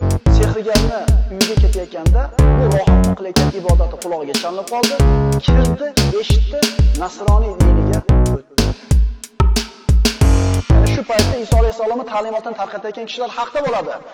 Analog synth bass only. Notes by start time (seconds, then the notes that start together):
Already playing: F#1
0.26 A1
0.76 F#1
2.39 D2
2.87 F#2
3.36 D2
5.00 C#2
5.48 E2
5.98 C#2
7.60 G#1
8.09 B1
8.58 G#1
10.21 F#1
10.70 A1
11.19 F#1